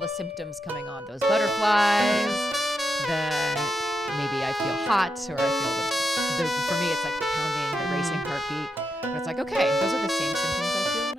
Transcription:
0, 0, Header, 1, 3, 480
1, 0, Start_track
1, 0, Key_signature, 3, "major"
1, 0, Tempo, 520833
1, 1120, Time_signature, 4, 2, 24, 8
1, 10261, End_track
2, 0, Start_track
2, 0, Title_t, "Trumpet"
2, 0, Program_c, 0, 56
2, 1138, Note_on_c, 0, 69, 102
2, 1617, Note_on_c, 0, 73, 110
2, 1630, Note_off_c, 0, 69, 0
2, 2091, Note_on_c, 0, 74, 106
2, 2104, Note_off_c, 0, 73, 0
2, 2324, Note_off_c, 0, 74, 0
2, 2335, Note_on_c, 0, 74, 108
2, 2550, Note_off_c, 0, 74, 0
2, 2567, Note_on_c, 0, 73, 103
2, 2809, Note_on_c, 0, 71, 93
2, 2823, Note_off_c, 0, 73, 0
2, 3040, Note_off_c, 0, 71, 0
2, 3045, Note_on_c, 0, 71, 103
2, 3265, Note_off_c, 0, 71, 0
2, 3283, Note_on_c, 0, 69, 92
2, 3767, Note_on_c, 0, 68, 90
2, 3781, Note_off_c, 0, 69, 0
2, 4723, Note_off_c, 0, 68, 0
2, 4964, Note_on_c, 0, 69, 104
2, 5408, Note_off_c, 0, 69, 0
2, 5446, Note_on_c, 0, 73, 122
2, 5925, Note_on_c, 0, 71, 106
2, 5939, Note_off_c, 0, 73, 0
2, 6643, Note_off_c, 0, 71, 0
2, 6651, Note_on_c, 0, 69, 93
2, 7132, Note_on_c, 0, 67, 84
2, 7146, Note_off_c, 0, 69, 0
2, 7607, Note_off_c, 0, 67, 0
2, 7611, Note_on_c, 0, 68, 81
2, 8053, Note_off_c, 0, 68, 0
2, 8811, Note_on_c, 0, 69, 92
2, 9254, Note_off_c, 0, 69, 0
2, 9299, Note_on_c, 0, 73, 104
2, 9515, Note_off_c, 0, 73, 0
2, 9536, Note_on_c, 0, 73, 104
2, 9781, Note_on_c, 0, 74, 113
2, 9795, Note_off_c, 0, 73, 0
2, 10252, Note_off_c, 0, 74, 0
2, 10261, End_track
3, 0, Start_track
3, 0, Title_t, "Cuban tres"
3, 0, Program_c, 1, 25
3, 0, Note_on_c, 1, 74, 98
3, 604, Note_off_c, 1, 74, 0
3, 640, Note_on_c, 1, 71, 68
3, 974, Note_off_c, 1, 71, 0
3, 1119, Note_on_c, 1, 61, 86
3, 1351, Note_off_c, 1, 61, 0
3, 1359, Note_on_c, 1, 64, 77
3, 1824, Note_off_c, 1, 64, 0
3, 1835, Note_on_c, 1, 59, 91
3, 2302, Note_off_c, 1, 59, 0
3, 2317, Note_on_c, 1, 62, 82
3, 2783, Note_off_c, 1, 62, 0
3, 2799, Note_on_c, 1, 71, 75
3, 3264, Note_off_c, 1, 71, 0
3, 3277, Note_on_c, 1, 65, 80
3, 3743, Note_off_c, 1, 65, 0
3, 3758, Note_on_c, 1, 71, 77
3, 4224, Note_off_c, 1, 71, 0
3, 4238, Note_on_c, 1, 64, 85
3, 4471, Note_off_c, 1, 64, 0
3, 4479, Note_on_c, 1, 59, 79
3, 4944, Note_off_c, 1, 59, 0
3, 4959, Note_on_c, 1, 61, 86
3, 5191, Note_off_c, 1, 61, 0
3, 5199, Note_on_c, 1, 64, 81
3, 5665, Note_off_c, 1, 64, 0
3, 5682, Note_on_c, 1, 59, 87
3, 6146, Note_off_c, 1, 59, 0
3, 6158, Note_on_c, 1, 62, 83
3, 6624, Note_off_c, 1, 62, 0
3, 6641, Note_on_c, 1, 71, 80
3, 7106, Note_off_c, 1, 71, 0
3, 7122, Note_on_c, 1, 65, 77
3, 7587, Note_off_c, 1, 65, 0
3, 7602, Note_on_c, 1, 71, 75
3, 8068, Note_off_c, 1, 71, 0
3, 8082, Note_on_c, 1, 64, 84
3, 8314, Note_off_c, 1, 64, 0
3, 8321, Note_on_c, 1, 59, 81
3, 8787, Note_off_c, 1, 59, 0
3, 8802, Note_on_c, 1, 61, 88
3, 9035, Note_off_c, 1, 61, 0
3, 9043, Note_on_c, 1, 64, 83
3, 9509, Note_off_c, 1, 64, 0
3, 9523, Note_on_c, 1, 59, 86
3, 9989, Note_off_c, 1, 59, 0
3, 10004, Note_on_c, 1, 62, 83
3, 10261, Note_off_c, 1, 62, 0
3, 10261, End_track
0, 0, End_of_file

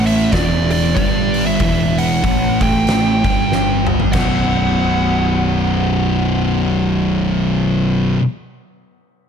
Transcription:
0, 0, Header, 1, 5, 480
1, 0, Start_track
1, 0, Tempo, 637620
1, 1201, Time_signature, 4, 2, 24, 8
1, 6992, End_track
2, 0, Start_track
2, 0, Title_t, "Lead electric guitar"
2, 0, Program_c, 0, 29
2, 48, Note_on_c, 0, 76, 91
2, 244, Note_off_c, 0, 76, 0
2, 247, Note_on_c, 0, 74, 97
2, 527, Note_off_c, 0, 74, 0
2, 536, Note_on_c, 0, 74, 79
2, 713, Note_off_c, 0, 74, 0
2, 722, Note_on_c, 0, 74, 79
2, 1075, Note_off_c, 0, 74, 0
2, 1102, Note_on_c, 0, 76, 82
2, 1494, Note_off_c, 0, 76, 0
2, 1494, Note_on_c, 0, 78, 101
2, 1975, Note_off_c, 0, 78, 0
2, 1978, Note_on_c, 0, 79, 94
2, 2897, Note_off_c, 0, 79, 0
2, 3106, Note_on_c, 0, 78, 75
2, 5606, Note_off_c, 0, 78, 0
2, 6992, End_track
3, 0, Start_track
3, 0, Title_t, "Distorted electric guitar"
3, 0, Program_c, 1, 30
3, 0, Note_on_c, 1, 45, 93
3, 0, Note_on_c, 1, 57, 97
3, 241, Note_off_c, 1, 45, 0
3, 244, Note_off_c, 1, 57, 0
3, 250, Note_on_c, 1, 40, 92
3, 260, Note_on_c, 1, 52, 105
3, 720, Note_off_c, 1, 40, 0
3, 725, Note_off_c, 1, 52, 0
3, 735, Note_on_c, 1, 43, 89
3, 740, Note_on_c, 1, 55, 107
3, 1201, Note_off_c, 1, 43, 0
3, 1204, Note_off_c, 1, 55, 0
3, 1207, Note_on_c, 1, 40, 94
3, 1216, Note_on_c, 1, 52, 95
3, 1677, Note_off_c, 1, 40, 0
3, 1681, Note_off_c, 1, 52, 0
3, 1681, Note_on_c, 1, 45, 86
3, 1690, Note_on_c, 1, 57, 103
3, 1953, Note_off_c, 1, 45, 0
3, 1958, Note_off_c, 1, 57, 0
3, 1964, Note_on_c, 1, 45, 80
3, 1972, Note_on_c, 1, 57, 92
3, 2433, Note_off_c, 1, 45, 0
3, 2437, Note_off_c, 1, 57, 0
3, 2448, Note_on_c, 1, 43, 86
3, 2454, Note_on_c, 1, 55, 99
3, 3109, Note_off_c, 1, 43, 0
3, 3112, Note_on_c, 1, 35, 90
3, 3118, Note_off_c, 1, 55, 0
3, 3126, Note_on_c, 1, 42, 99
3, 3139, Note_on_c, 1, 47, 102
3, 6166, Note_off_c, 1, 35, 0
3, 6173, Note_off_c, 1, 42, 0
3, 6180, Note_off_c, 1, 47, 0
3, 6992, End_track
4, 0, Start_track
4, 0, Title_t, "Picked electric bass"
4, 0, Program_c, 2, 34
4, 0, Note_on_c, 2, 33, 93
4, 217, Note_off_c, 2, 33, 0
4, 245, Note_on_c, 2, 28, 91
4, 693, Note_off_c, 2, 28, 0
4, 730, Note_on_c, 2, 31, 90
4, 1174, Note_off_c, 2, 31, 0
4, 1208, Note_on_c, 2, 28, 92
4, 1653, Note_off_c, 2, 28, 0
4, 1682, Note_on_c, 2, 33, 88
4, 1942, Note_off_c, 2, 33, 0
4, 1963, Note_on_c, 2, 33, 90
4, 2411, Note_off_c, 2, 33, 0
4, 2443, Note_on_c, 2, 31, 88
4, 3088, Note_off_c, 2, 31, 0
4, 3115, Note_on_c, 2, 23, 93
4, 6137, Note_off_c, 2, 23, 0
4, 6992, End_track
5, 0, Start_track
5, 0, Title_t, "Drums"
5, 51, Note_on_c, 9, 46, 60
5, 126, Note_off_c, 9, 46, 0
5, 243, Note_on_c, 9, 46, 76
5, 248, Note_on_c, 9, 36, 97
5, 257, Note_on_c, 9, 38, 100
5, 318, Note_off_c, 9, 46, 0
5, 323, Note_off_c, 9, 36, 0
5, 332, Note_off_c, 9, 38, 0
5, 530, Note_on_c, 9, 46, 58
5, 605, Note_off_c, 9, 46, 0
5, 727, Note_on_c, 9, 36, 102
5, 728, Note_on_c, 9, 46, 69
5, 802, Note_off_c, 9, 36, 0
5, 804, Note_off_c, 9, 46, 0
5, 1009, Note_on_c, 9, 46, 56
5, 1084, Note_off_c, 9, 46, 0
5, 1202, Note_on_c, 9, 46, 71
5, 1206, Note_on_c, 9, 36, 99
5, 1278, Note_off_c, 9, 46, 0
5, 1281, Note_off_c, 9, 36, 0
5, 1492, Note_on_c, 9, 46, 53
5, 1567, Note_off_c, 9, 46, 0
5, 1685, Note_on_c, 9, 36, 102
5, 1685, Note_on_c, 9, 46, 67
5, 1760, Note_off_c, 9, 36, 0
5, 1761, Note_off_c, 9, 46, 0
5, 1963, Note_on_c, 9, 46, 53
5, 1965, Note_on_c, 9, 36, 103
5, 2039, Note_off_c, 9, 46, 0
5, 2040, Note_off_c, 9, 36, 0
5, 2160, Note_on_c, 9, 46, 66
5, 2174, Note_on_c, 9, 38, 103
5, 2235, Note_off_c, 9, 46, 0
5, 2249, Note_off_c, 9, 38, 0
5, 2442, Note_on_c, 9, 46, 52
5, 2443, Note_on_c, 9, 36, 103
5, 2517, Note_off_c, 9, 46, 0
5, 2518, Note_off_c, 9, 36, 0
5, 2649, Note_on_c, 9, 38, 60
5, 2725, Note_off_c, 9, 38, 0
5, 2910, Note_on_c, 9, 45, 84
5, 2985, Note_off_c, 9, 45, 0
5, 3009, Note_on_c, 9, 43, 82
5, 3085, Note_off_c, 9, 43, 0
5, 3110, Note_on_c, 9, 49, 84
5, 3115, Note_on_c, 9, 36, 90
5, 3124, Note_on_c, 9, 38, 95
5, 3185, Note_off_c, 9, 49, 0
5, 3190, Note_off_c, 9, 36, 0
5, 3199, Note_off_c, 9, 38, 0
5, 6992, End_track
0, 0, End_of_file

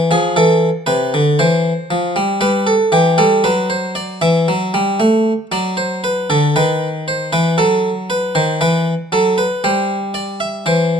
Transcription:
0, 0, Header, 1, 2, 480
1, 0, Start_track
1, 0, Tempo, 1030928
1, 1124, Time_signature, 4, 2, 24, 8
1, 5120, End_track
2, 0, Start_track
2, 0, Title_t, "Harpsichord"
2, 0, Program_c, 0, 6
2, 0, Note_on_c, 0, 52, 69
2, 47, Note_off_c, 0, 52, 0
2, 50, Note_on_c, 0, 53, 72
2, 52, Note_on_c, 0, 68, 82
2, 165, Note_off_c, 0, 53, 0
2, 166, Note_off_c, 0, 68, 0
2, 169, Note_on_c, 0, 52, 75
2, 170, Note_on_c, 0, 69, 91
2, 317, Note_off_c, 0, 52, 0
2, 318, Note_off_c, 0, 69, 0
2, 402, Note_on_c, 0, 71, 79
2, 405, Note_on_c, 0, 48, 71
2, 522, Note_off_c, 0, 48, 0
2, 531, Note_on_c, 0, 50, 68
2, 552, Note_off_c, 0, 71, 0
2, 645, Note_off_c, 0, 50, 0
2, 648, Note_on_c, 0, 72, 90
2, 650, Note_on_c, 0, 52, 70
2, 797, Note_off_c, 0, 52, 0
2, 887, Note_on_c, 0, 53, 68
2, 1002, Note_off_c, 0, 53, 0
2, 1006, Note_on_c, 0, 55, 69
2, 1111, Note_off_c, 0, 72, 0
2, 1115, Note_off_c, 0, 55, 0
2, 1121, Note_on_c, 0, 55, 69
2, 1122, Note_on_c, 0, 71, 76
2, 1238, Note_off_c, 0, 71, 0
2, 1241, Note_on_c, 0, 69, 68
2, 1269, Note_off_c, 0, 55, 0
2, 1358, Note_off_c, 0, 69, 0
2, 1360, Note_on_c, 0, 52, 93
2, 1361, Note_on_c, 0, 67, 73
2, 1476, Note_off_c, 0, 52, 0
2, 1477, Note_off_c, 0, 67, 0
2, 1480, Note_on_c, 0, 55, 91
2, 1481, Note_on_c, 0, 69, 72
2, 1597, Note_off_c, 0, 55, 0
2, 1597, Note_off_c, 0, 69, 0
2, 1602, Note_on_c, 0, 54, 91
2, 1602, Note_on_c, 0, 71, 72
2, 1718, Note_off_c, 0, 71, 0
2, 1722, Note_on_c, 0, 72, 62
2, 1838, Note_off_c, 0, 72, 0
2, 1840, Note_on_c, 0, 74, 75
2, 1950, Note_off_c, 0, 54, 0
2, 1957, Note_off_c, 0, 74, 0
2, 1963, Note_on_c, 0, 52, 88
2, 1963, Note_on_c, 0, 76, 75
2, 2078, Note_off_c, 0, 52, 0
2, 2087, Note_on_c, 0, 54, 95
2, 2200, Note_off_c, 0, 54, 0
2, 2207, Note_on_c, 0, 55, 88
2, 2321, Note_off_c, 0, 55, 0
2, 2326, Note_on_c, 0, 57, 82
2, 2474, Note_off_c, 0, 57, 0
2, 2544, Note_off_c, 0, 76, 0
2, 2568, Note_on_c, 0, 54, 86
2, 2570, Note_on_c, 0, 74, 73
2, 2682, Note_off_c, 0, 74, 0
2, 2687, Note_on_c, 0, 72, 70
2, 2801, Note_off_c, 0, 72, 0
2, 2811, Note_on_c, 0, 71, 67
2, 2915, Note_off_c, 0, 54, 0
2, 2924, Note_off_c, 0, 71, 0
2, 2932, Note_on_c, 0, 50, 84
2, 2933, Note_on_c, 0, 69, 70
2, 3044, Note_off_c, 0, 50, 0
2, 3044, Note_off_c, 0, 69, 0
2, 3054, Note_on_c, 0, 51, 92
2, 3054, Note_on_c, 0, 71, 76
2, 3199, Note_off_c, 0, 71, 0
2, 3296, Note_on_c, 0, 72, 76
2, 3397, Note_off_c, 0, 51, 0
2, 3405, Note_off_c, 0, 72, 0
2, 3411, Note_on_c, 0, 71, 73
2, 3412, Note_on_c, 0, 52, 86
2, 3521, Note_off_c, 0, 71, 0
2, 3522, Note_off_c, 0, 52, 0
2, 3529, Note_on_c, 0, 69, 70
2, 3530, Note_on_c, 0, 54, 86
2, 3674, Note_off_c, 0, 69, 0
2, 3771, Note_on_c, 0, 71, 69
2, 3872, Note_off_c, 0, 54, 0
2, 3881, Note_off_c, 0, 71, 0
2, 3888, Note_on_c, 0, 72, 70
2, 3889, Note_on_c, 0, 51, 78
2, 4000, Note_off_c, 0, 51, 0
2, 4000, Note_off_c, 0, 72, 0
2, 4008, Note_on_c, 0, 52, 88
2, 4010, Note_on_c, 0, 71, 74
2, 4155, Note_off_c, 0, 52, 0
2, 4155, Note_off_c, 0, 71, 0
2, 4248, Note_on_c, 0, 54, 85
2, 4249, Note_on_c, 0, 69, 69
2, 4361, Note_off_c, 0, 69, 0
2, 4367, Note_on_c, 0, 71, 71
2, 4394, Note_off_c, 0, 54, 0
2, 4479, Note_off_c, 0, 71, 0
2, 4489, Note_on_c, 0, 55, 83
2, 4489, Note_on_c, 0, 72, 69
2, 4635, Note_off_c, 0, 72, 0
2, 4722, Note_on_c, 0, 74, 66
2, 4838, Note_off_c, 0, 74, 0
2, 4843, Note_on_c, 0, 76, 67
2, 4951, Note_off_c, 0, 55, 0
2, 4959, Note_off_c, 0, 76, 0
2, 4963, Note_on_c, 0, 52, 62
2, 4965, Note_on_c, 0, 72, 64
2, 5114, Note_off_c, 0, 72, 0
2, 5120, Note_off_c, 0, 52, 0
2, 5120, End_track
0, 0, End_of_file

